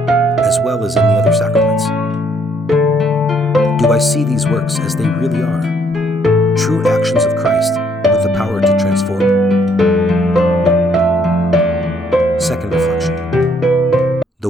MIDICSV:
0, 0, Header, 1, 3, 480
1, 0, Start_track
1, 0, Key_signature, 0, "minor"
1, 0, Tempo, 583658
1, 794, Time_signature, 3, 2, 24, 8
1, 4143, Tempo, 606061
1, 6063, Tempo, 582524
1, 9903, Tempo, 600601
1, 11586, End_track
2, 0, Start_track
2, 0, Title_t, "Felt piano"
2, 0, Program_c, 0, 0
2, 67, Note_on_c, 0, 77, 85
2, 310, Note_on_c, 0, 76, 82
2, 319, Note_off_c, 0, 77, 0
2, 781, Note_off_c, 0, 76, 0
2, 793, Note_on_c, 0, 76, 94
2, 1017, Note_off_c, 0, 76, 0
2, 1037, Note_on_c, 0, 74, 80
2, 1277, Note_on_c, 0, 73, 76
2, 1283, Note_off_c, 0, 74, 0
2, 1724, Note_off_c, 0, 73, 0
2, 2214, Note_on_c, 0, 69, 82
2, 2917, Note_on_c, 0, 72, 86
2, 2955, Note_off_c, 0, 69, 0
2, 2974, Note_off_c, 0, 72, 0
2, 3154, Note_on_c, 0, 74, 86
2, 4577, Note_off_c, 0, 74, 0
2, 5099, Note_on_c, 0, 69, 89
2, 5578, Note_on_c, 0, 72, 78
2, 5596, Note_off_c, 0, 69, 0
2, 5822, Note_on_c, 0, 74, 76
2, 5829, Note_off_c, 0, 72, 0
2, 6044, Note_off_c, 0, 74, 0
2, 6056, Note_on_c, 0, 76, 83
2, 6543, Note_on_c, 0, 74, 99
2, 6561, Note_off_c, 0, 76, 0
2, 7014, Note_off_c, 0, 74, 0
2, 7026, Note_on_c, 0, 74, 86
2, 7497, Note_on_c, 0, 71, 81
2, 7522, Note_off_c, 0, 74, 0
2, 7839, Note_off_c, 0, 71, 0
2, 7981, Note_on_c, 0, 69, 87
2, 8427, Note_off_c, 0, 69, 0
2, 8448, Note_on_c, 0, 72, 84
2, 8698, Note_off_c, 0, 72, 0
2, 8699, Note_on_c, 0, 74, 85
2, 8929, Note_on_c, 0, 76, 83
2, 8944, Note_off_c, 0, 74, 0
2, 9414, Note_on_c, 0, 74, 90
2, 9428, Note_off_c, 0, 76, 0
2, 9906, Note_on_c, 0, 72, 84
2, 9915, Note_off_c, 0, 74, 0
2, 10375, Note_on_c, 0, 71, 65
2, 10396, Note_off_c, 0, 72, 0
2, 10714, Note_off_c, 0, 71, 0
2, 10865, Note_on_c, 0, 67, 79
2, 10919, Note_off_c, 0, 67, 0
2, 11102, Note_on_c, 0, 71, 75
2, 11344, Note_on_c, 0, 72, 74
2, 11351, Note_off_c, 0, 71, 0
2, 11586, Note_off_c, 0, 72, 0
2, 11586, End_track
3, 0, Start_track
3, 0, Title_t, "Harp"
3, 0, Program_c, 1, 46
3, 0, Note_on_c, 1, 47, 61
3, 0, Note_on_c, 1, 68, 51
3, 60, Note_on_c, 1, 59, 51
3, 792, Note_on_c, 1, 45, 62
3, 836, Note_off_c, 1, 47, 0
3, 841, Note_off_c, 1, 68, 0
3, 1041, Note_on_c, 1, 52, 47
3, 1278, Note_on_c, 1, 57, 54
3, 1521, Note_on_c, 1, 61, 55
3, 2234, Note_on_c, 1, 50, 60
3, 2273, Note_off_c, 1, 45, 0
3, 2273, Note_off_c, 1, 52, 0
3, 2284, Note_off_c, 1, 61, 0
3, 2463, Note_off_c, 1, 57, 0
3, 2466, Note_on_c, 1, 57, 53
3, 2614, Note_off_c, 1, 59, 0
3, 2705, Note_on_c, 1, 65, 54
3, 2940, Note_off_c, 1, 57, 0
3, 2944, Note_on_c, 1, 57, 58
3, 3663, Note_on_c, 1, 52, 66
3, 3702, Note_off_c, 1, 50, 0
3, 3712, Note_off_c, 1, 65, 0
3, 3906, Note_on_c, 1, 60, 49
3, 4133, Note_off_c, 1, 52, 0
3, 4143, Note_on_c, 1, 52, 62
3, 4382, Note_on_c, 1, 59, 47
3, 4430, Note_off_c, 1, 60, 0
3, 4618, Note_on_c, 1, 64, 51
3, 4862, Note_on_c, 1, 68, 48
3, 4909, Note_off_c, 1, 57, 0
3, 5105, Note_on_c, 1, 45, 55
3, 5145, Note_off_c, 1, 52, 0
3, 5152, Note_off_c, 1, 68, 0
3, 5345, Note_on_c, 1, 60, 42
3, 5392, Note_off_c, 1, 59, 0
3, 5578, Note_off_c, 1, 64, 0
3, 5581, Note_on_c, 1, 64, 53
3, 5815, Note_off_c, 1, 60, 0
3, 5818, Note_on_c, 1, 60, 49
3, 6056, Note_off_c, 1, 64, 0
3, 6060, Note_on_c, 1, 64, 50
3, 6303, Note_off_c, 1, 60, 0
3, 6306, Note_on_c, 1, 60, 49
3, 6542, Note_on_c, 1, 43, 55
3, 6590, Note_off_c, 1, 45, 0
3, 6785, Note_on_c, 1, 55, 50
3, 7019, Note_on_c, 1, 62, 53
3, 7250, Note_off_c, 1, 55, 0
3, 7260, Note_on_c, 1, 55, 54
3, 7500, Note_on_c, 1, 59, 56
3, 7549, Note_off_c, 1, 60, 0
3, 7736, Note_off_c, 1, 55, 0
3, 7746, Note_on_c, 1, 55, 48
3, 7985, Note_on_c, 1, 41, 59
3, 8032, Note_off_c, 1, 43, 0
3, 8032, Note_off_c, 1, 55, 0
3, 8034, Note_off_c, 1, 64, 0
3, 8226, Note_on_c, 1, 53, 53
3, 8463, Note_off_c, 1, 62, 0
3, 8466, Note_on_c, 1, 62, 56
3, 8682, Note_off_c, 1, 53, 0
3, 8692, Note_on_c, 1, 53, 51
3, 8935, Note_on_c, 1, 57, 52
3, 9166, Note_off_c, 1, 53, 0
3, 9176, Note_on_c, 1, 53, 51
3, 9417, Note_on_c, 1, 40, 60
3, 9459, Note_off_c, 1, 41, 0
3, 9459, Note_off_c, 1, 53, 0
3, 9660, Note_on_c, 1, 52, 46
3, 9899, Note_on_c, 1, 64, 53
3, 10054, Note_off_c, 1, 59, 0
3, 10130, Note_off_c, 1, 52, 0
3, 10140, Note_on_c, 1, 52, 50
3, 10375, Note_off_c, 1, 40, 0
3, 10384, Note_on_c, 1, 40, 60
3, 10420, Note_off_c, 1, 52, 0
3, 10626, Note_on_c, 1, 52, 43
3, 10747, Note_off_c, 1, 62, 0
3, 10867, Note_on_c, 1, 48, 63
3, 10903, Note_off_c, 1, 40, 0
3, 10903, Note_off_c, 1, 52, 0
3, 11104, Note_off_c, 1, 64, 0
3, 11108, Note_on_c, 1, 64, 47
3, 11336, Note_off_c, 1, 48, 0
3, 11346, Note_on_c, 1, 48, 53
3, 11586, Note_off_c, 1, 48, 0
3, 11586, Note_off_c, 1, 57, 0
3, 11586, Note_off_c, 1, 64, 0
3, 11586, End_track
0, 0, End_of_file